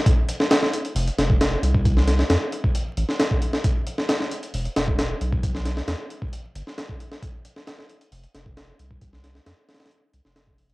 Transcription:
<<
  \new Staff \with { instrumentName = "Sub bass" } { \clef bass \time 4/4 \key f \lydian \tempo 4 = 134 r2 f,,16 r16 f,,8. r16 c,8~ | c,8. r16 f,16 r4 r16 a,,16 r4 r16 | r2 e,,16 r16 e,,8. r16 b,,8~ | b,,8. r16 e,16 r4 r16 g,,16 r4 r16 |
r2 f,,16 r16 f,,8. r16 c,8~ | c,8. r16 f,16 r4 r16 c,16 f,,4 r16 | }
  \new DrumStaff \with { instrumentName = "Drums" } \drummode { \time 4/4 <hh bd>8 hh16 sn16 <hh sn>16 sn16 hh16 hh16 hho16 hh16 <hh sn>16 bd16 <hh sn>8 hh16 bd16 | <hh bd>16 sn16 <hh sn>16 sn16 <hh sn>8 hh16 bd16 hh8 hh16 sn16 <hh sn>16 bd16 hh16 sn16 | <hh bd>8 hh16 sn16 <hh sn>16 sn16 hh16 hh16 hho16 hh16 <hh sn>16 bd16 <hh sn>8 hh16 bd16 | <hh bd>16 sn16 <hh sn>16 sn16 <hh sn>8 hh16 bd16 hh8 hh16 sn16 <hh sn>16 bd16 hh16 sn16 |
<hh bd>8 hh16 sn16 <hh sn>16 sn16 hh16 hh16 hho16 hh16 <hh sn>16 bd16 <hh sn>8 hh16 bd16 | <hh bd>16 sn16 <hh sn>16 sn16 <hh sn>8 <hh sn>32 <hh sn>32 <hh sn>32 <hh sn>32 hh8 hh16 sn16 <hh sn>16 bd16 hho16 hh16 | }
>>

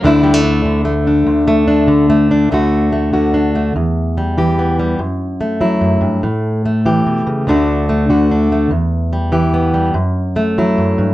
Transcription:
\new Staff \with { instrumentName = "Steel-string acoustic guitar" } { \time 3/4 \key d \major \tempo 4 = 145 << { <d a d' e'>8 g16 a16 d'4 a8 d'8 | r8 a8 d'4 a8 d'8 | <d a d' fis'>4 a8 fis'8 d'8 a8 | r4 g8 g'8 b8 g8 |
r4 a8 e'4. | r4 a8 g'4. | <d a d' fis'>4 a8 fis'8 d'8 a8 | r4 g8 g'8 b8 g8 |
r4 a8 e'4. | } \\ { d,4. d4. | d,4. d4. | d,4. d4. | e,4. e4. |
fis,4. fis8 fis,8 g,8 | a,4. e8 b,8 cis8 | d,4. d4. | e,4. e4. |
fis,4. fis8 fis,8 g,8 | } >> }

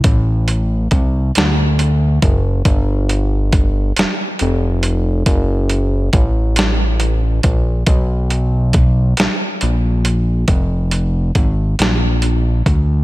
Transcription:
<<
  \new Staff \with { instrumentName = "Analog synth bass" } { \clef bass \time 6/8 \key f \mixolydian \tempo 4. = 46 a,,4 c,8 d,4 fis,,8 | g,,4. f,,8 f,,4 | fis,,4 a,,4. bes,,8 | b,,4. bes,,8 bes,,4 |
f,,4 aes,,8 bes,,4 d,8 | }
  \new DrumStaff \with { instrumentName = "Drums" } \drummode { \time 6/8 <hh bd>8 hh8 <hh bd>8 <hh sn>8 hh8 <hh bd>8 | <hh bd>8 hh8 <hh bd>8 <hh sn>8 hh8 hh8 | <hh bd>8 hh8 <hh bd>8 <hh sn>8 hh8 <hh bd>8 | <hh bd>8 hh8 <hh bd>8 <hh sn>8 hh8 hh8 |
<hh bd>8 hh8 <hh bd>8 <hh sn>8 hh8 <hh bd>8 | }
>>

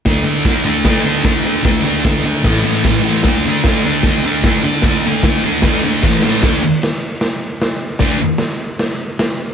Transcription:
<<
  \new Staff \with { instrumentName = "Distorted electric guitar" } { \time 4/4 \key a \phrygian \tempo 4 = 151 <d a d'>8 <d a d'>8 <d a d'>8 <d a d'>8 <d a d'>8 <d a d'>8 <d a d'>8 <d a d'>8 | <d a d'>8 <d a d'>8 <d a d'>8 <d a d'>8 <a, e a>8 <a, e a>8 <a, e a>8 <a, e a>8 | <d a d'>8 <d a d'>8 <d a d'>8 <d a d'>8 <d a d'>8 <d a d'>8 <d a d'>8 <d a d'>8 | <d a d'>8 <d a d'>8 <d a d'>8 <d a d'>8 <d a d'>8 <d a d'>8 <a, e a>8 <a, e a>8 |
<d a d'>8 r2. r8 | <d a d'>8 r2. r8 | }
  \new DrumStaff \with { instrumentName = "Drums" } \drummode { \time 4/4 <hho bd sn>4 <hho bd sn>4 <hho bd sn>4 <hho bd sn>4 | <hho bd sn>4 <hho bd sn>4 <hho bd sn>4 <hho bd sn>4 | <hho bd sn>4 <hho bd sn>4 <hho bd sn>4 <hho bd sn>4 | <hho bd sn>4 <hho bd sn>4 <hho bd sn>4 <bd sn>8 sn8 |
<cymc bd sn>4 <hho sn>4 <hho sn>4 <hho sn>4 | <hho bd sn>4 <hho sn>4 <hho sn>4 <hho sn>4 | }
>>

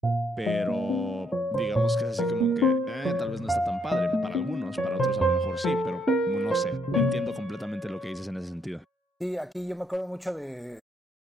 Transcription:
<<
  \new Staff \with { instrumentName = "Upright piano" } { \time 4/4 \key bes \minor \tempo 4 = 139 f''4 ees''2 des''8 c''8 | des''4 bes'4 c''4 des''8 r8 | f''4 ees''2 des''8 c''8 | c''4 a'4 bes'4 c''8 r8 |
des''2. r4 | r1 | }
  \new Staff \with { instrumentName = "Synth pluck" } { \clef bass \time 4/4 \key bes \minor bes,4 f8 bes8 c'4 f8 des8 | bes,4 f8 bes8 c'4 f8 des8 | f,4 f8 a8 c'4 f8 c8 | f,4 f4 c'4 f8 c8 |
<c des f bes>1~ | <c des f bes>1 | }
>>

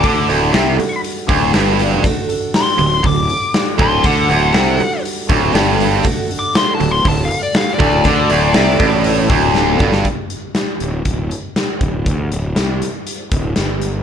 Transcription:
<<
  \new Staff \with { instrumentName = "Lead electric guitar" } { \time 4/4 \key d \mixolydian \tempo 4 = 120 d'''2 r2 | r4 c'''4 d'''4. c'''8 | fis''2 r2 | \tuplet 3/2 { r4 d'''8 c'''8 a''8 c'''8 a''8 f''8 d''8 f''8 d''4~ } |
d''2~ d''8 r4. | r1 | r1 | }
  \new Staff \with { instrumentName = "Steel-string acoustic guitar" } { \time 4/4 \key d \mixolydian <d a d' fis' a'>8 <d' fis' a'>8 <a d' fis' a'>8 <d' fis' a'>4. <a d' fis' a'>8 <d' fis' a'>8 | <d a d' fis' a'>8 <d' fis' a'>8 <a d' fis' a'>8 <d' fis' a'>4. <a d' fis' a'>8 <d' fis' a'>8 | <d a d' fis' a'>8 <d' fis' a'>8 <a d' fis' a'>8 <d' fis' a'>4. <a d' fis' a'>8 <d' fis' a'>8 | <d a d' fis' a'>8 <d' fis' a'>8 <a d' fis' a'>8 <d' fis' a'>4. <a d' fis' a'>8 <d' fis' a'>8 |
<d a d' fis' a'>8 <d' fis' a'>8 <a d' fis' a'>8 <d' fis' a'>4. <a d' fis' a'>8 <d' fis' a'>8 | r1 | r1 | }
  \new Staff \with { instrumentName = "Distorted electric guitar" } { \clef bass \time 4/4 \key d \mixolydian d8 d,8 c8 r4 d,8 g,4 | r4. d,8 d,8 r4 d,8 | d8 d,8 c8 r4 d,8 g,4 | r4. d,8 d,8 r4 d,8 |
d8 d,8 c8 a,4 d,4 g,8 | r1 | r1 | }
  \new Staff \with { instrumentName = "Overdriven electric guitar" } { \clef bass \time 4/4 \key d \mixolydian d8 d,8 c8 r4 d,8 g,4 | r4. d,8 d,8 r4 d,8 | d8 d,8 c8 r4 d,8 g,4 | r4. d,8 d,8 r4 d,8 |
d8 d,8 c8 a,4 d,4 g,8 | r1 | r1 | }
  \new Staff \with { instrumentName = "Fingered electric bass" } { \clef bass \time 4/4 \key d \mixolydian d,8 d,,8 c,8 r4 d,,8 g,,4 | r4. d,,8 d,,8 r4 d,,8 | d,8 d,,8 c,8 r4 d,,8 g,,4 | r4. d,,8 d,,8 r4 d,,8 |
d,8 d,,8 c,8 a,,4 d,,4 g,,8 | r4. d,,8 d,,8 r4 d,,8 | d,8 d,,8 c,8 r4 d,,8 g,,4 | }
  \new DrumStaff \with { instrumentName = "Drums" } \drummode { \time 4/4 <hho bd>8 hho8 <hho sn>8 hho8 hho8 <hho bd>8 <hho sn>8 hho8 | <hho bd>8 hho8 <hho sn>8 hho8 <hho bd>8 hho8 <hho sn>8 <hho bd>8 | <hho bd>8 hho8 <hho sn>8 hho8 hho8 <hho bd>8 <hho sn>8 hho8 | <hho bd>8 hho8 <hho sn>8 hho8 <hho bd>8 hho8 <hho sn>8 <hho bd>8 |
<hho bd>8 hho8 <hho sn>8 <hho bd>8 hho8 <hho bd>8 sn8 bd16 sn16 | <hh bd>8 hh8 <hh sn>8 hh8 <hh bd>8 hh8 <hh sn>8 <hh bd>8 | <hh bd>8 hh8 <hh sn>8 hh8 hh8 <hh bd>8 <hh sn>8 hh8 | }
>>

